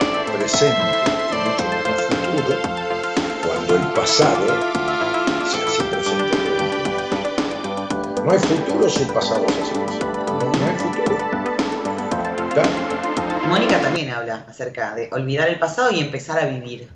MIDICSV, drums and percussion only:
0, 0, Header, 1, 2, 480
1, 0, Start_track
1, 0, Tempo, 526316
1, 1448, Time_signature, 4, 2, 24, 8
1, 12737, End_track
2, 0, Start_track
2, 0, Title_t, "Drums"
2, 9, Note_on_c, 9, 38, 120
2, 9, Note_on_c, 9, 42, 85
2, 10, Note_on_c, 9, 36, 110
2, 100, Note_off_c, 9, 38, 0
2, 100, Note_off_c, 9, 42, 0
2, 101, Note_off_c, 9, 36, 0
2, 129, Note_on_c, 9, 42, 38
2, 221, Note_off_c, 9, 42, 0
2, 249, Note_on_c, 9, 42, 62
2, 341, Note_off_c, 9, 42, 0
2, 369, Note_on_c, 9, 42, 35
2, 461, Note_off_c, 9, 42, 0
2, 489, Note_on_c, 9, 36, 119
2, 489, Note_on_c, 9, 42, 82
2, 580, Note_off_c, 9, 36, 0
2, 580, Note_off_c, 9, 42, 0
2, 609, Note_on_c, 9, 42, 39
2, 700, Note_off_c, 9, 42, 0
2, 849, Note_on_c, 9, 42, 36
2, 940, Note_off_c, 9, 42, 0
2, 968, Note_on_c, 9, 38, 119
2, 968, Note_on_c, 9, 42, 85
2, 969, Note_on_c, 9, 36, 123
2, 1059, Note_off_c, 9, 38, 0
2, 1059, Note_off_c, 9, 42, 0
2, 1060, Note_off_c, 9, 36, 0
2, 1089, Note_on_c, 9, 42, 37
2, 1180, Note_off_c, 9, 42, 0
2, 1209, Note_on_c, 9, 42, 62
2, 1300, Note_off_c, 9, 42, 0
2, 1329, Note_on_c, 9, 42, 38
2, 1420, Note_off_c, 9, 42, 0
2, 1448, Note_on_c, 9, 42, 89
2, 1449, Note_on_c, 9, 36, 111
2, 1539, Note_off_c, 9, 42, 0
2, 1540, Note_off_c, 9, 36, 0
2, 1568, Note_on_c, 9, 42, 37
2, 1659, Note_off_c, 9, 42, 0
2, 1688, Note_on_c, 9, 42, 63
2, 1780, Note_off_c, 9, 42, 0
2, 1808, Note_on_c, 9, 42, 38
2, 1900, Note_off_c, 9, 42, 0
2, 1928, Note_on_c, 9, 38, 114
2, 1928, Note_on_c, 9, 42, 92
2, 1929, Note_on_c, 9, 36, 115
2, 2019, Note_off_c, 9, 38, 0
2, 2019, Note_off_c, 9, 42, 0
2, 2020, Note_off_c, 9, 36, 0
2, 2048, Note_on_c, 9, 42, 40
2, 2139, Note_off_c, 9, 42, 0
2, 2168, Note_on_c, 9, 42, 66
2, 2259, Note_off_c, 9, 42, 0
2, 2288, Note_on_c, 9, 42, 36
2, 2379, Note_off_c, 9, 42, 0
2, 2407, Note_on_c, 9, 42, 84
2, 2408, Note_on_c, 9, 36, 110
2, 2499, Note_off_c, 9, 36, 0
2, 2499, Note_off_c, 9, 42, 0
2, 2528, Note_on_c, 9, 42, 39
2, 2619, Note_off_c, 9, 42, 0
2, 2767, Note_on_c, 9, 42, 40
2, 2859, Note_off_c, 9, 42, 0
2, 2887, Note_on_c, 9, 38, 116
2, 2887, Note_on_c, 9, 42, 95
2, 2888, Note_on_c, 9, 36, 108
2, 2978, Note_off_c, 9, 38, 0
2, 2978, Note_off_c, 9, 42, 0
2, 2979, Note_off_c, 9, 36, 0
2, 3008, Note_on_c, 9, 42, 37
2, 3099, Note_off_c, 9, 42, 0
2, 3128, Note_on_c, 9, 42, 64
2, 3219, Note_off_c, 9, 42, 0
2, 3247, Note_on_c, 9, 42, 39
2, 3338, Note_off_c, 9, 42, 0
2, 3367, Note_on_c, 9, 42, 94
2, 3368, Note_on_c, 9, 36, 114
2, 3458, Note_off_c, 9, 42, 0
2, 3459, Note_off_c, 9, 36, 0
2, 3487, Note_on_c, 9, 42, 39
2, 3578, Note_off_c, 9, 42, 0
2, 3607, Note_on_c, 9, 42, 66
2, 3698, Note_off_c, 9, 42, 0
2, 3727, Note_on_c, 9, 42, 40
2, 3818, Note_off_c, 9, 42, 0
2, 3847, Note_on_c, 9, 38, 112
2, 3847, Note_on_c, 9, 42, 96
2, 3848, Note_on_c, 9, 36, 111
2, 3938, Note_off_c, 9, 38, 0
2, 3938, Note_off_c, 9, 42, 0
2, 3940, Note_off_c, 9, 36, 0
2, 3968, Note_on_c, 9, 42, 42
2, 4059, Note_off_c, 9, 42, 0
2, 4088, Note_on_c, 9, 42, 70
2, 4179, Note_off_c, 9, 42, 0
2, 4209, Note_on_c, 9, 42, 40
2, 4300, Note_off_c, 9, 42, 0
2, 4329, Note_on_c, 9, 36, 104
2, 4329, Note_on_c, 9, 42, 89
2, 4420, Note_off_c, 9, 36, 0
2, 4420, Note_off_c, 9, 42, 0
2, 4448, Note_on_c, 9, 42, 40
2, 4539, Note_off_c, 9, 42, 0
2, 4689, Note_on_c, 9, 42, 41
2, 4780, Note_off_c, 9, 42, 0
2, 4809, Note_on_c, 9, 36, 113
2, 4809, Note_on_c, 9, 38, 116
2, 4809, Note_on_c, 9, 42, 94
2, 4900, Note_off_c, 9, 36, 0
2, 4900, Note_off_c, 9, 38, 0
2, 4900, Note_off_c, 9, 42, 0
2, 4929, Note_on_c, 9, 42, 40
2, 5020, Note_off_c, 9, 42, 0
2, 5049, Note_on_c, 9, 42, 63
2, 5140, Note_off_c, 9, 42, 0
2, 5169, Note_on_c, 9, 42, 41
2, 5260, Note_off_c, 9, 42, 0
2, 5289, Note_on_c, 9, 42, 97
2, 5290, Note_on_c, 9, 36, 113
2, 5380, Note_off_c, 9, 42, 0
2, 5381, Note_off_c, 9, 36, 0
2, 5410, Note_on_c, 9, 42, 40
2, 5501, Note_off_c, 9, 42, 0
2, 5529, Note_on_c, 9, 42, 69
2, 5620, Note_off_c, 9, 42, 0
2, 5650, Note_on_c, 9, 42, 40
2, 5741, Note_off_c, 9, 42, 0
2, 5769, Note_on_c, 9, 36, 114
2, 5769, Note_on_c, 9, 38, 110
2, 5769, Note_on_c, 9, 42, 97
2, 5860, Note_off_c, 9, 38, 0
2, 5860, Note_off_c, 9, 42, 0
2, 5861, Note_off_c, 9, 36, 0
2, 5889, Note_on_c, 9, 42, 41
2, 5980, Note_off_c, 9, 42, 0
2, 6010, Note_on_c, 9, 42, 72
2, 6101, Note_off_c, 9, 42, 0
2, 6130, Note_on_c, 9, 42, 42
2, 6222, Note_off_c, 9, 42, 0
2, 6249, Note_on_c, 9, 42, 96
2, 6250, Note_on_c, 9, 36, 108
2, 6340, Note_off_c, 9, 42, 0
2, 6341, Note_off_c, 9, 36, 0
2, 6370, Note_on_c, 9, 42, 39
2, 6461, Note_off_c, 9, 42, 0
2, 6490, Note_on_c, 9, 36, 60
2, 6490, Note_on_c, 9, 38, 59
2, 6490, Note_on_c, 9, 42, 39
2, 6581, Note_off_c, 9, 36, 0
2, 6582, Note_off_c, 9, 38, 0
2, 6582, Note_off_c, 9, 42, 0
2, 6610, Note_on_c, 9, 42, 39
2, 6702, Note_off_c, 9, 42, 0
2, 6729, Note_on_c, 9, 36, 114
2, 6730, Note_on_c, 9, 38, 117
2, 6730, Note_on_c, 9, 42, 97
2, 6821, Note_off_c, 9, 36, 0
2, 6821, Note_off_c, 9, 38, 0
2, 6821, Note_off_c, 9, 42, 0
2, 6851, Note_on_c, 9, 42, 42
2, 6943, Note_off_c, 9, 42, 0
2, 6970, Note_on_c, 9, 42, 68
2, 7062, Note_off_c, 9, 42, 0
2, 7089, Note_on_c, 9, 42, 43
2, 7181, Note_off_c, 9, 42, 0
2, 7208, Note_on_c, 9, 42, 93
2, 7209, Note_on_c, 9, 36, 118
2, 7299, Note_off_c, 9, 42, 0
2, 7300, Note_off_c, 9, 36, 0
2, 7328, Note_on_c, 9, 42, 39
2, 7420, Note_off_c, 9, 42, 0
2, 7448, Note_on_c, 9, 42, 68
2, 7539, Note_off_c, 9, 42, 0
2, 7569, Note_on_c, 9, 42, 39
2, 7660, Note_off_c, 9, 42, 0
2, 7688, Note_on_c, 9, 38, 123
2, 7688, Note_on_c, 9, 42, 98
2, 7689, Note_on_c, 9, 36, 113
2, 7779, Note_off_c, 9, 38, 0
2, 7779, Note_off_c, 9, 42, 0
2, 7780, Note_off_c, 9, 36, 0
2, 7809, Note_on_c, 9, 42, 42
2, 7900, Note_off_c, 9, 42, 0
2, 7929, Note_on_c, 9, 42, 67
2, 8021, Note_off_c, 9, 42, 0
2, 8049, Note_on_c, 9, 42, 39
2, 8140, Note_off_c, 9, 42, 0
2, 8169, Note_on_c, 9, 36, 114
2, 8169, Note_on_c, 9, 42, 86
2, 8260, Note_off_c, 9, 42, 0
2, 8261, Note_off_c, 9, 36, 0
2, 8289, Note_on_c, 9, 42, 40
2, 8380, Note_off_c, 9, 42, 0
2, 8529, Note_on_c, 9, 42, 39
2, 8620, Note_off_c, 9, 42, 0
2, 8648, Note_on_c, 9, 38, 117
2, 8648, Note_on_c, 9, 42, 94
2, 8649, Note_on_c, 9, 36, 122
2, 8739, Note_off_c, 9, 38, 0
2, 8739, Note_off_c, 9, 42, 0
2, 8740, Note_off_c, 9, 36, 0
2, 8769, Note_on_c, 9, 42, 39
2, 8860, Note_off_c, 9, 42, 0
2, 8888, Note_on_c, 9, 42, 63
2, 8979, Note_off_c, 9, 42, 0
2, 9009, Note_on_c, 9, 42, 42
2, 9100, Note_off_c, 9, 42, 0
2, 9128, Note_on_c, 9, 42, 90
2, 9129, Note_on_c, 9, 36, 114
2, 9219, Note_off_c, 9, 42, 0
2, 9220, Note_off_c, 9, 36, 0
2, 9249, Note_on_c, 9, 42, 37
2, 9340, Note_off_c, 9, 42, 0
2, 9370, Note_on_c, 9, 42, 63
2, 9461, Note_off_c, 9, 42, 0
2, 9489, Note_on_c, 9, 42, 41
2, 9580, Note_off_c, 9, 42, 0
2, 9609, Note_on_c, 9, 36, 120
2, 9609, Note_on_c, 9, 38, 120
2, 9609, Note_on_c, 9, 42, 90
2, 9700, Note_off_c, 9, 36, 0
2, 9701, Note_off_c, 9, 38, 0
2, 9701, Note_off_c, 9, 42, 0
2, 9730, Note_on_c, 9, 42, 42
2, 9821, Note_off_c, 9, 42, 0
2, 9850, Note_on_c, 9, 42, 69
2, 9941, Note_off_c, 9, 42, 0
2, 9970, Note_on_c, 9, 42, 40
2, 10061, Note_off_c, 9, 42, 0
2, 10089, Note_on_c, 9, 36, 120
2, 10090, Note_on_c, 9, 42, 86
2, 10180, Note_off_c, 9, 36, 0
2, 10181, Note_off_c, 9, 42, 0
2, 10210, Note_on_c, 9, 42, 42
2, 10301, Note_off_c, 9, 42, 0
2, 10329, Note_on_c, 9, 36, 59
2, 10420, Note_off_c, 9, 36, 0
2, 10450, Note_on_c, 9, 42, 38
2, 10541, Note_off_c, 9, 42, 0
2, 10569, Note_on_c, 9, 36, 120
2, 10569, Note_on_c, 9, 38, 122
2, 10569, Note_on_c, 9, 42, 92
2, 10660, Note_off_c, 9, 36, 0
2, 10660, Note_off_c, 9, 38, 0
2, 10660, Note_off_c, 9, 42, 0
2, 10689, Note_on_c, 9, 42, 40
2, 10780, Note_off_c, 9, 42, 0
2, 10809, Note_on_c, 9, 42, 66
2, 10900, Note_off_c, 9, 42, 0
2, 10929, Note_on_c, 9, 42, 39
2, 11021, Note_off_c, 9, 42, 0
2, 11048, Note_on_c, 9, 42, 94
2, 11049, Note_on_c, 9, 36, 121
2, 11140, Note_off_c, 9, 36, 0
2, 11140, Note_off_c, 9, 42, 0
2, 11168, Note_on_c, 9, 42, 38
2, 11259, Note_off_c, 9, 42, 0
2, 11288, Note_on_c, 9, 42, 61
2, 11380, Note_off_c, 9, 42, 0
2, 11409, Note_on_c, 9, 42, 39
2, 11500, Note_off_c, 9, 42, 0
2, 11528, Note_on_c, 9, 38, 127
2, 11528, Note_on_c, 9, 42, 92
2, 11529, Note_on_c, 9, 36, 122
2, 11619, Note_off_c, 9, 38, 0
2, 11619, Note_off_c, 9, 42, 0
2, 11620, Note_off_c, 9, 36, 0
2, 11649, Note_on_c, 9, 42, 40
2, 11740, Note_off_c, 9, 42, 0
2, 11768, Note_on_c, 9, 42, 64
2, 11859, Note_off_c, 9, 42, 0
2, 11888, Note_on_c, 9, 42, 37
2, 11979, Note_off_c, 9, 42, 0
2, 12008, Note_on_c, 9, 42, 90
2, 12009, Note_on_c, 9, 36, 117
2, 12099, Note_off_c, 9, 42, 0
2, 12100, Note_off_c, 9, 36, 0
2, 12129, Note_on_c, 9, 42, 38
2, 12220, Note_off_c, 9, 42, 0
2, 12369, Note_on_c, 9, 42, 36
2, 12460, Note_off_c, 9, 42, 0
2, 12489, Note_on_c, 9, 36, 122
2, 12489, Note_on_c, 9, 38, 127
2, 12489, Note_on_c, 9, 42, 89
2, 12580, Note_off_c, 9, 36, 0
2, 12580, Note_off_c, 9, 38, 0
2, 12580, Note_off_c, 9, 42, 0
2, 12609, Note_on_c, 9, 42, 39
2, 12701, Note_off_c, 9, 42, 0
2, 12737, End_track
0, 0, End_of_file